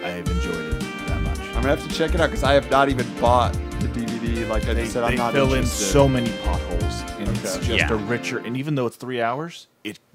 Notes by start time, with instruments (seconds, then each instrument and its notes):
Already playing: synth keys C4 D4 F4 A4
0.00 alto saxophone C5
0.26 upright bass C2, string section D#3 G3 A#3 C4 G4, alto saxophone A#4, kick, closed hi-hat, crash, tambourine, shaker
0.43 synth keys A#3 D4 D#4 G4, closed hi-hat, shaker
0.54 muted upright bass stroke, closed hi-hat, tambourine
0.71 upright bass C3, closed hi-hat, shaker
0.81 alto saxophone G4, snare, closed hi-hat, tambourine, shaker
0.98 synth keys A#3 D4 D#4 G4, muted upright bass stroke, closed hi-hat, shaker
1.08 upright bass G1, kick, closed hi-hat, tambourine
1.26 kick, closed hi-hat, shaker
1.35 alto saxophone G4, muted upright bass stroke, closed hi-hat, shaker
1.53 upright bass A#1, synth keys A#3 D4 D#4 G4, closed hi-hat, shaker
1.63 kick, closed hi-hat, tambourine
1.80 closed hi-hat, shaker
1.90 alto saxophone A#4, muted upright bass stroke, snare, closed hi-hat, tambourine, shaker
2.07 upright bass C2, synth keys A#3 D4 D#4 G4, closed hi-hat, shaker
2.17 alto saxophone A4, kick, open hi-hat, tambourine, shaker
2.35 upright bass A1, closed hi-hat, shaker
2.44 upright bass A#1, string section D3 F3 A3 F4, kick, closed hi-hat, tambourine, shaker
2.61 synth keys C4 D4 F4 A4, closed hi-hat, shaker
2.72 muted upright bass stroke, closed hi-hat, tambourine
2.90 upright bass A#2, closed hi-hat, shaker
2.98 snare, closed hi-hat, tambourine, shaker
3.16 synth keys C4 D4 F4 A4, muted upright bass stroke, closed hi-hat, shaker
3.26 upright bass F2, kick, closed hi-hat, tambourine
3.44 kick, closed hi-hat, shaker
3.53 muted upright bass stroke, kick, closed hi-hat, shaker
3.71 upright bass A#1, synth keys C4 D4 F4 A4, closed hi-hat, shaker
3.81 kick, closed hi-hat, tambourine
3.99 closed hi-hat, shaker
4.08 snare, closed hi-hat, tambourine, shaker
4.25 upright bass C2, synth keys C4 D4 F4 A4, kick, closed hi-hat, shaker
4.35 upright bass A1, alto saxophone C5, open hi-hat, tambourine, shaker
4.53 upright bass A#1, closed hi-hat, shaker
4.62 upright bass C2, string section D#3 G3 C4 G4, kick, closed hi-hat, tambourine, shaker
4.79 synth keys D4 D#4 G4 A#4, closed hi-hat, shaker
4.90 muted upright bass stroke, closed hi-hat, tambourine
5.08 upright bass C3, closed hi-hat, shaker
5.17 alto saxophone D5, snare, closed hi-hat, tambourine, shaker
5.35 synth keys D4 D#4 G4 C5, muted upright bass stroke, closed hi-hat, shaker
5.44 upright bass G1, kick, closed hi-hat, tambourine
5.62 kick, closed hi-hat, shaker
5.72 alto saxophone C5, muted upright bass stroke, closed hi-hat, shaker
5.89 upright bass A#1, synth keys D4 D#4 G4 A#4, closed hi-hat, shaker
5.99 kick, closed hi-hat, tambourine
6.17 closed hi-hat, shaker
6.26 muted upright bass stroke, snare, closed hi-hat, tambourine, shaker
6.44 upright bass C2, synth keys D4 D#4 G4 A#4, closed hi-hat, shaker
6.53 kick, open hi-hat, tambourine, shaker
6.71 upright bass A1, closed hi-hat, shaker
6.80 upright bass A#1, string section D3 F3 A3 F4, alto saxophone F4, kick, closed hi-hat, tambourine, shaker
6.98 synth keys C4 D4 F4 A4, closed hi-hat, shaker
7.07 muted upright bass stroke, closed hi-hat, tambourine, shaker
7.25 upright bass A#2, snare, closed hi-hat, shaker
7.35 snare, closed hi-hat, tambourine, shaker
7.53 synth keys C4 D4 F4 A4, muted upright bass stroke, closed hi-hat, shaker
7.62 upright bass F2, kick, open hi-hat, tambourine, shaker
7.81 kick, closed hi-hat, shaker
8.07 synth keys C4 D4 F4 C5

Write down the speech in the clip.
I have enjoyed it that much. I'm gonna have to check it out because I have not even bought the DVD. Like I they just said, I'm not fill interested. in so many potholes, and it's just Yeah. a richer. And even though it's three hours, it